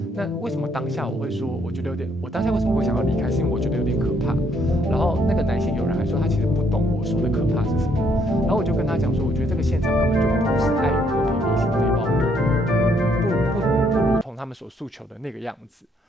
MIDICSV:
0, 0, Header, 1, 2, 480
1, 0, Start_track
1, 0, Key_signature, -1, "minor"
1, 0, Tempo, 626305
1, 1813, Time_signature, 12, 3, 24, 8
1, 10891, End_track
2, 0, Start_track
2, 0, Title_t, "Pipe organ"
2, 0, Program_c, 0, 19
2, 128, Note_on_c, 0, 52, 65
2, 279, Note_off_c, 0, 52, 0
2, 368, Note_on_c, 0, 50, 78
2, 518, Note_off_c, 0, 50, 0
2, 611, Note_on_c, 0, 48, 65
2, 713, Note_off_c, 0, 48, 0
2, 725, Note_on_c, 0, 46, 66
2, 830, Note_off_c, 0, 46, 0
2, 844, Note_on_c, 0, 45, 64
2, 949, Note_off_c, 0, 45, 0
2, 962, Note_on_c, 0, 43, 57
2, 1069, Note_off_c, 0, 43, 0
2, 1084, Note_on_c, 0, 41, 68
2, 1708, Note_off_c, 0, 41, 0
2, 1807, Note_on_c, 0, 57, 70
2, 1808, Note_on_c, 0, 33, 65
2, 1808, Note_on_c, 0, 45, 62
2, 1958, Note_off_c, 0, 57, 0
2, 2043, Note_on_c, 0, 55, 72
2, 2119, Note_off_c, 0, 33, 0
2, 2119, Note_off_c, 0, 45, 0
2, 2169, Note_on_c, 0, 47, 70
2, 2170, Note_on_c, 0, 35, 68
2, 2195, Note_off_c, 0, 55, 0
2, 2274, Note_off_c, 0, 35, 0
2, 2274, Note_off_c, 0, 47, 0
2, 2286, Note_on_c, 0, 36, 57
2, 2287, Note_on_c, 0, 48, 61
2, 2288, Note_on_c, 0, 53, 62
2, 2392, Note_off_c, 0, 36, 0
2, 2393, Note_off_c, 0, 48, 0
2, 2406, Note_on_c, 0, 38, 67
2, 2407, Note_on_c, 0, 50, 67
2, 2439, Note_off_c, 0, 53, 0
2, 2512, Note_off_c, 0, 38, 0
2, 2513, Note_off_c, 0, 50, 0
2, 2526, Note_on_c, 0, 48, 69
2, 2527, Note_on_c, 0, 36, 61
2, 2527, Note_on_c, 0, 52, 69
2, 2677, Note_off_c, 0, 52, 0
2, 2767, Note_on_c, 0, 50, 74
2, 2838, Note_off_c, 0, 48, 0
2, 2839, Note_off_c, 0, 36, 0
2, 2884, Note_on_c, 0, 35, 57
2, 2884, Note_on_c, 0, 47, 59
2, 2917, Note_off_c, 0, 50, 0
2, 2990, Note_off_c, 0, 35, 0
2, 2990, Note_off_c, 0, 47, 0
2, 3004, Note_on_c, 0, 33, 55
2, 3004, Note_on_c, 0, 48, 70
2, 3006, Note_on_c, 0, 45, 59
2, 3110, Note_off_c, 0, 33, 0
2, 3111, Note_off_c, 0, 45, 0
2, 3121, Note_on_c, 0, 43, 60
2, 3123, Note_on_c, 0, 31, 57
2, 3154, Note_off_c, 0, 48, 0
2, 3227, Note_off_c, 0, 43, 0
2, 3228, Note_off_c, 0, 31, 0
2, 3242, Note_on_c, 0, 50, 68
2, 3243, Note_on_c, 0, 29, 63
2, 3244, Note_on_c, 0, 41, 63
2, 3391, Note_off_c, 0, 50, 0
2, 3392, Note_off_c, 0, 29, 0
2, 3393, Note_off_c, 0, 41, 0
2, 3484, Note_on_c, 0, 28, 62
2, 3485, Note_on_c, 0, 40, 62
2, 3485, Note_on_c, 0, 52, 79
2, 3588, Note_off_c, 0, 52, 0
2, 3599, Note_on_c, 0, 53, 72
2, 3633, Note_off_c, 0, 28, 0
2, 3633, Note_off_c, 0, 40, 0
2, 3704, Note_off_c, 0, 53, 0
2, 3719, Note_on_c, 0, 26, 61
2, 3720, Note_on_c, 0, 38, 57
2, 3722, Note_on_c, 0, 55, 80
2, 3870, Note_off_c, 0, 26, 0
2, 3870, Note_off_c, 0, 38, 0
2, 3872, Note_off_c, 0, 55, 0
2, 3965, Note_on_c, 0, 29, 62
2, 3966, Note_on_c, 0, 41, 66
2, 3966, Note_on_c, 0, 57, 71
2, 4115, Note_off_c, 0, 57, 0
2, 4203, Note_on_c, 0, 55, 68
2, 4276, Note_off_c, 0, 29, 0
2, 4276, Note_off_c, 0, 41, 0
2, 4324, Note_on_c, 0, 28, 50
2, 4324, Note_on_c, 0, 40, 56
2, 4353, Note_off_c, 0, 55, 0
2, 4428, Note_off_c, 0, 28, 0
2, 4428, Note_off_c, 0, 40, 0
2, 4445, Note_on_c, 0, 29, 54
2, 4447, Note_on_c, 0, 41, 61
2, 4447, Note_on_c, 0, 53, 72
2, 4549, Note_off_c, 0, 29, 0
2, 4550, Note_off_c, 0, 41, 0
2, 4565, Note_on_c, 0, 31, 59
2, 4565, Note_on_c, 0, 43, 64
2, 4596, Note_off_c, 0, 53, 0
2, 4668, Note_off_c, 0, 31, 0
2, 4669, Note_off_c, 0, 43, 0
2, 4686, Note_on_c, 0, 44, 63
2, 4686, Note_on_c, 0, 52, 76
2, 4688, Note_on_c, 0, 32, 60
2, 4834, Note_off_c, 0, 52, 0
2, 4925, Note_on_c, 0, 50, 75
2, 5073, Note_off_c, 0, 50, 0
2, 5162, Note_on_c, 0, 53, 78
2, 5300, Note_off_c, 0, 44, 0
2, 5301, Note_off_c, 0, 32, 0
2, 5309, Note_off_c, 0, 53, 0
2, 5400, Note_on_c, 0, 52, 76
2, 5401, Note_on_c, 0, 33, 68
2, 5401, Note_on_c, 0, 45, 67
2, 5503, Note_off_c, 0, 33, 0
2, 5503, Note_off_c, 0, 45, 0
2, 5519, Note_on_c, 0, 35, 61
2, 5519, Note_on_c, 0, 47, 61
2, 5548, Note_off_c, 0, 52, 0
2, 5621, Note_off_c, 0, 35, 0
2, 5621, Note_off_c, 0, 47, 0
2, 5639, Note_on_c, 0, 33, 64
2, 5639, Note_on_c, 0, 45, 71
2, 5639, Note_on_c, 0, 50, 89
2, 5741, Note_off_c, 0, 33, 0
2, 5741, Note_off_c, 0, 45, 0
2, 5756, Note_on_c, 0, 32, 64
2, 5757, Note_on_c, 0, 44, 61
2, 5786, Note_off_c, 0, 50, 0
2, 5859, Note_off_c, 0, 32, 0
2, 5859, Note_off_c, 0, 44, 0
2, 5874, Note_on_c, 0, 28, 63
2, 5874, Note_on_c, 0, 59, 78
2, 5875, Note_on_c, 0, 40, 63
2, 5977, Note_off_c, 0, 28, 0
2, 5977, Note_off_c, 0, 40, 0
2, 5993, Note_on_c, 0, 26, 66
2, 5993, Note_on_c, 0, 38, 65
2, 6022, Note_off_c, 0, 59, 0
2, 6096, Note_off_c, 0, 26, 0
2, 6096, Note_off_c, 0, 38, 0
2, 6111, Note_on_c, 0, 36, 61
2, 6112, Note_on_c, 0, 24, 65
2, 6112, Note_on_c, 0, 57, 78
2, 6260, Note_off_c, 0, 36, 0
2, 6261, Note_off_c, 0, 24, 0
2, 6261, Note_off_c, 0, 57, 0
2, 6351, Note_on_c, 0, 40, 71
2, 6353, Note_on_c, 0, 55, 80
2, 6355, Note_on_c, 0, 28, 67
2, 6456, Note_off_c, 0, 55, 0
2, 6469, Note_on_c, 0, 53, 76
2, 6500, Note_off_c, 0, 40, 0
2, 6503, Note_off_c, 0, 28, 0
2, 6573, Note_off_c, 0, 53, 0
2, 6588, Note_on_c, 0, 33, 60
2, 6588, Note_on_c, 0, 45, 67
2, 6589, Note_on_c, 0, 52, 71
2, 6693, Note_off_c, 0, 52, 0
2, 6711, Note_on_c, 0, 50, 77
2, 6737, Note_off_c, 0, 33, 0
2, 6737, Note_off_c, 0, 45, 0
2, 6814, Note_off_c, 0, 50, 0
2, 6826, Note_on_c, 0, 31, 69
2, 6826, Note_on_c, 0, 48, 75
2, 6827, Note_on_c, 0, 43, 67
2, 6931, Note_off_c, 0, 31, 0
2, 6931, Note_off_c, 0, 43, 0
2, 6944, Note_on_c, 0, 29, 67
2, 6945, Note_on_c, 0, 41, 66
2, 7049, Note_off_c, 0, 29, 0
2, 7050, Note_off_c, 0, 41, 0
2, 7062, Note_on_c, 0, 28, 63
2, 7063, Note_on_c, 0, 40, 67
2, 7168, Note_off_c, 0, 28, 0
2, 7169, Note_off_c, 0, 40, 0
2, 7184, Note_on_c, 0, 26, 49
2, 7185, Note_on_c, 0, 38, 52
2, 7290, Note_off_c, 0, 26, 0
2, 7290, Note_off_c, 0, 38, 0
2, 7305, Note_on_c, 0, 28, 58
2, 7307, Note_on_c, 0, 40, 57
2, 7411, Note_off_c, 0, 28, 0
2, 7411, Note_off_c, 0, 40, 0
2, 7420, Note_on_c, 0, 29, 59
2, 7421, Note_on_c, 0, 41, 55
2, 7447, Note_off_c, 0, 48, 0
2, 7528, Note_off_c, 0, 29, 0
2, 7528, Note_off_c, 0, 41, 0
2, 7539, Note_on_c, 0, 26, 71
2, 7539, Note_on_c, 0, 74, 78
2, 7542, Note_on_c, 0, 38, 66
2, 7542, Note_on_c, 0, 57, 75
2, 7691, Note_off_c, 0, 26, 0
2, 7691, Note_off_c, 0, 74, 0
2, 7693, Note_off_c, 0, 38, 0
2, 7780, Note_on_c, 0, 72, 81
2, 7781, Note_on_c, 0, 33, 63
2, 7783, Note_on_c, 0, 45, 64
2, 7855, Note_off_c, 0, 57, 0
2, 7902, Note_on_c, 0, 58, 70
2, 7933, Note_off_c, 0, 33, 0
2, 7933, Note_off_c, 0, 72, 0
2, 7935, Note_off_c, 0, 45, 0
2, 8009, Note_off_c, 0, 58, 0
2, 8021, Note_on_c, 0, 70, 74
2, 8022, Note_on_c, 0, 43, 58
2, 8022, Note_on_c, 0, 60, 59
2, 8023, Note_on_c, 0, 31, 67
2, 8129, Note_off_c, 0, 60, 0
2, 8139, Note_on_c, 0, 62, 70
2, 8173, Note_off_c, 0, 70, 0
2, 8174, Note_off_c, 0, 43, 0
2, 8175, Note_off_c, 0, 31, 0
2, 8248, Note_off_c, 0, 62, 0
2, 8262, Note_on_c, 0, 41, 64
2, 8262, Note_on_c, 0, 69, 82
2, 8263, Note_on_c, 0, 60, 69
2, 8264, Note_on_c, 0, 29, 59
2, 8414, Note_off_c, 0, 41, 0
2, 8414, Note_off_c, 0, 69, 0
2, 8416, Note_off_c, 0, 29, 0
2, 8510, Note_on_c, 0, 31, 67
2, 8510, Note_on_c, 0, 43, 71
2, 8511, Note_on_c, 0, 67, 86
2, 8578, Note_off_c, 0, 60, 0
2, 8631, Note_on_c, 0, 58, 59
2, 8660, Note_off_c, 0, 31, 0
2, 8660, Note_off_c, 0, 43, 0
2, 8661, Note_off_c, 0, 67, 0
2, 8735, Note_off_c, 0, 58, 0
2, 8753, Note_on_c, 0, 33, 62
2, 8755, Note_on_c, 0, 45, 66
2, 8756, Note_on_c, 0, 65, 75
2, 8757, Note_on_c, 0, 57, 68
2, 8859, Note_off_c, 0, 57, 0
2, 8876, Note_on_c, 0, 55, 62
2, 8903, Note_off_c, 0, 33, 0
2, 8904, Note_off_c, 0, 45, 0
2, 8904, Note_off_c, 0, 65, 0
2, 8979, Note_off_c, 0, 55, 0
2, 8995, Note_on_c, 0, 46, 68
2, 8995, Note_on_c, 0, 53, 70
2, 8995, Note_on_c, 0, 67, 77
2, 8997, Note_on_c, 0, 34, 70
2, 9145, Note_off_c, 0, 46, 0
2, 9145, Note_off_c, 0, 53, 0
2, 9145, Note_off_c, 0, 67, 0
2, 9146, Note_off_c, 0, 34, 0
2, 9239, Note_on_c, 0, 48, 65
2, 9239, Note_on_c, 0, 69, 77
2, 9240, Note_on_c, 0, 52, 64
2, 9241, Note_on_c, 0, 36, 66
2, 9341, Note_off_c, 0, 69, 0
2, 9357, Note_on_c, 0, 70, 67
2, 9387, Note_off_c, 0, 48, 0
2, 9388, Note_off_c, 0, 36, 0
2, 9388, Note_off_c, 0, 52, 0
2, 9460, Note_off_c, 0, 70, 0
2, 9482, Note_on_c, 0, 34, 65
2, 9482, Note_on_c, 0, 46, 54
2, 9482, Note_on_c, 0, 50, 56
2, 9482, Note_on_c, 0, 72, 77
2, 9629, Note_off_c, 0, 34, 0
2, 9629, Note_off_c, 0, 46, 0
2, 9629, Note_off_c, 0, 50, 0
2, 9629, Note_off_c, 0, 72, 0
2, 9720, Note_on_c, 0, 74, 77
2, 9722, Note_on_c, 0, 33, 62
2, 9723, Note_on_c, 0, 45, 59
2, 9723, Note_on_c, 0, 53, 63
2, 9868, Note_off_c, 0, 74, 0
2, 9870, Note_off_c, 0, 33, 0
2, 9870, Note_off_c, 0, 45, 0
2, 9958, Note_on_c, 0, 46, 58
2, 9958, Note_on_c, 0, 72, 79
2, 9960, Note_on_c, 0, 34, 57
2, 10032, Note_off_c, 0, 53, 0
2, 10078, Note_on_c, 0, 52, 51
2, 10108, Note_off_c, 0, 46, 0
2, 10108, Note_off_c, 0, 72, 0
2, 10109, Note_off_c, 0, 34, 0
2, 10182, Note_off_c, 0, 52, 0
2, 10199, Note_on_c, 0, 36, 60
2, 10200, Note_on_c, 0, 70, 66
2, 10201, Note_on_c, 0, 48, 60
2, 10201, Note_on_c, 0, 53, 58
2, 10304, Note_off_c, 0, 53, 0
2, 10322, Note_on_c, 0, 55, 55
2, 10349, Note_off_c, 0, 36, 0
2, 10350, Note_off_c, 0, 48, 0
2, 10350, Note_off_c, 0, 70, 0
2, 10425, Note_off_c, 0, 55, 0
2, 10442, Note_on_c, 0, 69, 71
2, 10443, Note_on_c, 0, 37, 70
2, 10443, Note_on_c, 0, 49, 70
2, 10443, Note_on_c, 0, 57, 63
2, 10592, Note_off_c, 0, 37, 0
2, 10592, Note_off_c, 0, 49, 0
2, 10592, Note_off_c, 0, 69, 0
2, 10688, Note_on_c, 0, 45, 62
2, 10688, Note_on_c, 0, 67, 78
2, 10690, Note_on_c, 0, 33, 58
2, 10837, Note_off_c, 0, 45, 0
2, 10837, Note_off_c, 0, 67, 0
2, 10838, Note_off_c, 0, 33, 0
2, 10891, Note_off_c, 0, 57, 0
2, 10891, End_track
0, 0, End_of_file